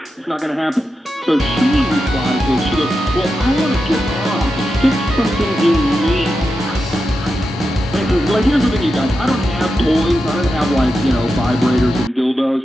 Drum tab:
CC |----------------|----------------|----------------|----------------|
HH |x---x---x---x---|o---o---o---o---|o---o---o---o---|o---o---o---o---|
SD |----------------|--o---o---o---o-|--o---o---o---o-|--o---o---o---o-|
BD |----------------|o---o---o---o--o|o---o---o---o--o|o---o---o---o--o|

CC |----------------|x---------------|----------------|----------------|
HH |o---o---o-------|----o---o---o---|o---o---o---o---|o---o---o---o---|
SD |--o---o---o-o-o-|--o---o---o---o-|--o---o---o---o-|--o---o---o---o-|
BD |o---o---o---o---|o---o--oo---o---|o---o--oo---o---|o---o--oo---o---|

CC |----------------|
HH |o---o---o---o---|
SD |--o---o---o---o-|
BD |o---o--oo---o---|